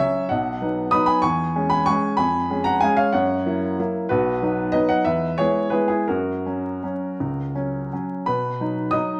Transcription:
0.00 0.27 F#3 soft
0.00 0.28 C#4 medium
0.00 0.28 C#5 medium
0.00 0.30 E5 loud
0.29 0.60 B1 medium
0.29 0.89 D#5 medium
0.29 0.92 F#5 medium
0.61 0.90 F#3 soft
0.61 0.90 B3 medium
0.61 0.90 D#4 soft
0.91 1.21 F#3 soft
0.91 1.21 B3 soft
0.91 1.22 D#4 medium
0.91 1.05 B5 medium
0.91 1.08 D#6 loud
1.06 1.22 G#5 medium
1.06 1.23 B5 loud
1.22 1.55 E2 medium
1.22 1.68 G#5 medium
1.22 1.71 C#6 loud
1.56 1.85 G#3 medium
1.56 1.85 C#4 medium
1.56 1.85 G#4 medium
1.70 1.85 G#5 medium
1.70 1.87 B5 loud
1.86 2.16 G#3 soft
1.86 2.17 C#4 medium
1.86 2.17 G#4 medium
1.86 2.16 G#5 medium
1.86 2.18 C#6 loud
2.17 2.49 F2 medium
2.17 2.62 G#5 medium
2.17 2.65 B5 medium
2.50 2.80 G#3 medium
2.50 2.80 C#4 soft
2.50 2.80 G#4 medium
2.64 2.81 F#5 medium
2.64 2.82 A#5 loud
2.81 3.11 G#3 medium
2.81 3.12 C#4 medium
2.81 3.12 G#4 medium
2.81 2.95 F5 medium
2.81 2.98 G#5 loud
2.97 3.12 C#5 medium
2.97 3.13 F5 loud
3.13 3.45 F#2 medium
3.13 3.58 C#5 medium
3.13 3.61 F#5 medium
3.45 3.75 F#3 soft
3.45 3.75 A#3 soft
3.45 3.76 E4 medium
3.79 4.08 F#3 soft
3.79 4.08 A#3 medium
3.79 4.08 E4 medium
4.09 4.41 B1 medium
4.09 4.70 F#4 medium
4.09 4.71 B4 medium
4.42 4.71 F#3 soft
4.42 4.71 B3 soft
4.42 4.72 D#4 medium
4.72 5.03 F#3 soft
4.72 5.04 B3 medium
4.72 5.04 D#4 medium
4.72 4.89 B4 medium
4.72 4.88 D#5 loud
4.89 5.05 D#5 medium
4.89 5.06 F#5 medium
5.05 5.38 E2 medium
5.05 5.36 B4 medium
5.05 5.38 E5 medium
5.38 5.70 G#3 soft
5.38 5.71 B3 soft
5.38 5.71 E4 medium
5.38 5.70 G#4 medium
5.38 5.73 C#5 loud
5.70 6.05 G#3 medium
5.70 6.05 B3 soft
5.70 5.88 E4 medium
5.70 5.86 G#4 medium
5.70 5.90 B4 medium
5.88 6.07 E4 medium
5.88 6.08 G#4 medium
6.08 6.45 F#2 medium
6.08 7.88 F#4 medium
6.08 7.91 A#4 medium
6.46 6.79 F#3 soft
6.46 6.79 C#4 soft
6.83 7.16 F#3 soft
6.83 7.16 C#4 medium
7.20 7.54 C#2 medium
7.55 7.88 F#3 soft
7.55 7.88 C#4 soft
7.93 8.25 F#3 soft
7.93 8.25 C#4 soft
8.26 8.60 B2 medium
8.26 8.89 B4 medium
8.26 8.92 B5 medium
8.60 8.90 F#3 soft
8.60 8.90 D#4 medium
8.91 9.19 F#3 soft
8.91 9.19 D#4 medium
8.91 9.19 D#5 medium
8.91 9.19 D#6 medium

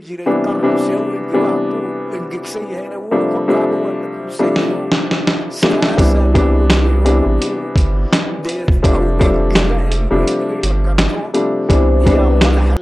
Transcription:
0.26 0.60 C3 medium
0.26 0.60 E3 medium
0.26 0.60 G3 medium
0.26 0.60 B3 medium
0.26 0.60 D4 medium
0.63 1.29 C3 loud
0.63 1.29 E3 medium
0.63 1.29 G3 medium
0.63 1.29 B3 medium
0.63 1.29 D4 loud
1.33 2.99 C3 medium
1.33 3.00 E3 medium
1.33 3.00 G3 medium
1.33 3.00 B3 medium
1.33 3.00 D4 loud
3.11 3.45 C3 medium
3.11 3.45 F3 medium
3.11 3.45 G3 medium
3.11 3.45 A3 medium
3.11 3.46 D4 medium
3.48 4.31 C3 medium
3.48 4.31 F3 medium
3.48 4.32 G3 medium
3.48 4.32 A3 medium
3.48 4.32 D4 loud
4.39 5.53 C3 medium
4.39 5.54 F3 medium
4.39 5.54 G3 medium
4.39 5.54 A3 medium
4.39 5.54 D4 medium
4.56 snare medium
4.92 snare medium
5.11 snare medium
5.27 snare medium
5.62 5.95 C3 medium
5.62 5.96 F3 medium
5.62 5.96 G3 medium
5.62 5.96 A3 medium
5.62 5.96 D4 medium
5.62 snare loud
5.82 snare medium
5.97 7.21 C2 loud
5.97 6.31 C3 medium
5.97 6.31 E3 medium
5.97 6.31 G3 medium
5.97 6.31 B3 medium
5.97 6.31 D4 medium
5.97 kick loud
5.97 closed hi-hat medium
6.34 7.00 C3 loud
6.34 7.00 E3 medium
6.34 7.01 G3 medium
6.34 7.01 B3 medium
6.34 7.01 D4 loud
6.34 kick medium
6.34 closed hi-hat medium
6.70 snare loud
6.70 snare medium
6.70 closed hi-hat medium
7.04 8.71 C3 medium
7.04 8.71 E3 medium
7.04 8.71 G3 medium
7.04 8.71 B3 medium
7.04 8.71 D4 loud
7.04 closed hi-hat medium
7.26 7.38 A1 medium
7.42 closed hi-hat medium
7.76 8.05 G1 medium
7.76 kick medium
7.76 closed hi-hat medium
8.13 snare loud
8.13 snare medium
8.13 closed hi-hat medium
8.49 closed hi-hat medium
8.68 8.81 E1 medium
8.68 kick loud
8.82 10.07 F1 loud
8.82 9.16 C3 medium
8.82 9.17 F3 medium
8.82 9.17 G3 medium
8.82 9.17 A3 medium
8.82 9.17 D4 loud
8.82 kick loud
8.82 closed hi-hat medium
9.19 10.03 C3 medium
9.19 10.03 F3 medium
9.19 10.03 G3 medium
9.19 10.03 A3 medium
9.19 10.03 D4 loud
9.19 kick medium
9.19 closed hi-hat medium
9.55 snare loud
9.55 snare medium
9.55 closed hi-hat medium
9.92 closed hi-hat medium
10.10 10.24 F1 medium
10.10 11.25 C3 medium
10.10 11.25 F3 medium
10.10 11.25 G3 medium
10.10 11.25 A3 medium
10.10 11.25 D4 medium
10.27 closed hi-hat medium
10.63 11.08 G1 loud
10.63 closed hi-hat medium
10.98 snare loud
10.98 snare medium
10.98 closed hi-hat medium
11.33 11.67 C3 medium
11.33 11.67 F3 medium
11.33 11.67 G3 medium
11.33 11.67 A3 medium
11.33 11.67 D4 medium
11.33 closed hi-hat medium
11.68 12.77 C2 loud
11.68 12.03 B2 medium
11.68 12.02 C3 medium
11.68 12.02 E3 medium
11.68 12.03 G3 medium
11.68 12.03 D4 medium
11.68 12.22 C5 loud
11.68 kick loud
11.68 closed hi-hat medium
12.05 12.72 C3 loud
12.05 12.72 E3 medium
12.05 12.72 G3 medium
12.05 12.72 B3 medium
12.05 12.72 D4 loud
12.05 kick medium
12.05 closed hi-hat medium
12.25 12.40 B4 medium
12.41 snare loud
12.41 snare medium
12.41 closed hi-hat medium

